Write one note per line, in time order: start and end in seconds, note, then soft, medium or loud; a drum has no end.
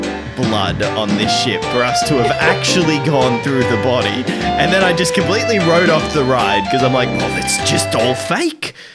0.00 0.27 D2 medium
0.00 0.14 D3 medium
0.00 0.14 F3 medium
0.00 0.14 B3 medium
0.00 0.14 D4 medium
0.00 0.15 G4 medium
0.00 hi-hat pedal medium
0.00 ride medium
0.43 1.06 G1 medium
0.43 0.65 D3 medium
0.43 0.65 F3 medium
0.43 0.65 B3 medium
0.43 0.65 D4 medium
0.43 0.65 G4 medium
0.43 kick soft
0.43 snare soft
0.43 ride medium
0.68 kick medium
0.82 0.94 D3 medium
0.82 0.94 F3 medium
0.82 0.94 B3 medium
0.82 0.95 D4 medium
0.82 0.95 G4 medium
0.82 kick soft
0.82 hi-hat pedal medium
0.82 ride medium
1.08 1.21 F3 medium
1.08 1.21 G3 medium
1.08 1.21 A3 medium
1.08 1.21 B3 medium
1.08 1.21 D4 medium
1.08 snare soft
1.08 ride soft
1.22 1.56 A1 medium
1.22 1.44 D3 medium
1.22 1.44 F3 medium
1.22 1.45 B3 medium
1.22 1.45 D4 medium
1.22 1.45 G4 medium
1.22 1.47 F5 medium
1.22 kick soft
1.22 ride medium
1.48 1.66 A4 soft
1.61 1.96 B1 medium
1.61 1.73 D3 medium
1.61 1.74 F3 medium
1.61 1.74 B3 medium
1.61 1.74 D4 medium
1.61 1.74 G4 medium
1.61 1.88 D5 medium
1.61 kick soft
1.61 hi-hat pedal medium
1.61 ride medium
1.88 2.05 F5 loud
1.88 ride medium
2.01 2.33 C2 medium
2.01 2.23 C3 medium
2.01 2.23 G3 medium
2.01 2.24 A#3 medium
2.01 2.24 E4 medium
2.01 2.24 G4 medium
2.01 2.19 E5 medium
2.01 kick soft
2.01 ride medium
2.18 2.33 F5 loud
2.31 2.45 E5 medium
2.40 2.75 C2 medium
2.40 2.53 C3 medium
2.40 2.53 G3 medium
2.40 2.53 A#3 medium
2.40 2.53 E4 medium
2.40 2.53 G4 medium
2.40 2.69 D5 medium
2.40 kick soft
2.40 hi-hat pedal medium
2.40 ride medium
2.67 2.80 E3 medium
2.67 2.80 G3 medium
2.67 2.80 A#3 medium
2.67 2.80 C4 medium
2.67 2.80 D4 medium
2.67 2.85 C5 medium
2.67 ride soft
2.80 3.15 A#1 medium
2.80 3.03 C3 medium
2.80 3.03 G3 medium
2.80 3.03 A#3 medium
2.80 3.03 E4 medium
2.80 3.03 G4 medium
2.80 3.07 A#4 medium
2.80 kick soft
2.80 ride medium
3.07 3.25 A4 medium
3.20 3.55 A1 medium
3.20 3.32 C3 medium
3.20 3.32 G3 medium
3.20 3.33 A#3 medium
3.20 3.33 E4 medium
3.20 3.33 G4 medium
3.20 3.47 A#4 medium
3.20 kick soft
3.20 hi-hat pedal medium
3.20 ride medium
3.47 3.97 B4 medium
3.47 ride soft
3.60 4.25 G1 medium
3.60 3.83 D3 medium
3.60 3.83 F3 medium
3.60 3.83 B3 medium
3.60 3.83 D4 medium
3.60 3.83 G4 medium
3.60 kick soft
3.60 ride medium
3.99 4.12 D3 medium
3.99 4.12 F3 medium
3.99 4.12 B3 medium
3.99 4.12 D4 medium
3.99 4.12 G4 medium
3.99 kick soft
3.99 hi-hat pedal medium
3.99 ride medium
4.25 4.77 G3 medium
4.25 4.77 A3 medium
4.25 4.77 B3 medium
4.25 4.77 D4 medium
4.25 4.78 F4 medium
4.25 ride soft
4.40 5.04 D2 medium
4.40 4.62 D3 medium
4.40 4.62 F3 medium
4.40 4.62 B3 medium
4.40 4.63 D4 medium
4.40 4.63 G4 medium
4.40 4.68 F5 medium
4.40 kick soft
4.40 ride medium
4.66 4.84 D5 medium
4.66 snare soft
4.79 4.91 D3 medium
4.79 4.92 F3 medium
4.79 4.92 B3 medium
4.79 4.92 D4 medium
4.79 4.92 G4 medium
4.79 5.24 B4 medium
4.79 kick soft
4.79 hi-hat pedal medium
4.79 ride medium
5.06 ride soft
5.19 5.84 G1 medium
5.19 5.42 D3 medium
5.19 5.42 F3 medium
5.19 5.42 B3 medium
5.19 5.42 D4 medium
5.19 5.42 G4 medium
5.19 5.63 E5 loud
5.19 kick soft
5.19 ride medium
5.59 5.71 D3 medium
5.59 5.71 F3 medium
5.59 5.71 B3 medium
5.59 5.72 D4 medium
5.59 5.71 G4 medium
5.59 6.26 D5 medium
5.59 kick soft
5.59 hi-hat pedal medium
5.59 ride medium
5.73 snare soft
5.85 5.98 G3 medium
5.85 5.98 A3 medium
5.85 5.98 B3 medium
5.85 5.98 D4 medium
5.85 5.99 F4 medium
5.85 snare soft
5.85 ride soft
5.98 6.63 D2 medium
5.98 6.21 D3 medium
5.98 6.21 F3 medium
5.98 6.21 B3 medium
5.98 6.22 D4 medium
5.98 6.22 G4 medium
5.98 kick soft
5.98 ride medium
6.39 6.51 D3 medium
6.39 6.51 F3 medium
6.39 6.51 B3 medium
6.39 6.51 D4 medium
6.39 6.51 G4 medium
6.39 6.65 A5 loud
6.39 kick soft
6.39 hi-hat pedal medium
6.39 ride medium
6.65 6.85 F5 medium
6.65 ride soft
6.78 7.43 C2 medium
6.78 7.01 C3 medium
6.78 7.01 G3 medium
6.78 7.01 A#3 medium
6.78 7.01 E4 medium
6.78 7.02 G4 medium
6.78 kick soft
6.78 ride medium
6.83 7.23 D5 medium
7.04 7.56 G3 medium
7.04 7.56 A#3 medium
7.04 7.56 C4 medium
7.04 7.56 D4 medium
7.04 7.57 E4 medium
7.19 7.31 C3 medium
7.19 7.31 G3 medium
7.19 7.31 A#3 medium
7.19 7.31 E4 medium
7.19 7.31 G4 medium
7.19 7.63 G5 loud
7.19 kick soft
7.19 hi-hat pedal medium
7.19 ride medium
7.45 ride soft
7.59 8.23 G1 medium
7.59 7.81 C3 medium
7.59 7.81 G3 medium
7.59 7.81 A#3 medium
7.59 7.81 E4 medium
7.59 7.81 G4 medium
7.59 8.26 E5 medium
7.59 kick soft
7.59 ride medium
7.99 8.10 C3 medium
7.99 8.11 G3 medium
7.99 8.11 A#3 medium
7.99 8.11 E4 medium
7.99 8.11 G4 medium
7.99 kick soft
7.99 hi-hat pedal medium
7.99 ride medium
8.25 ride soft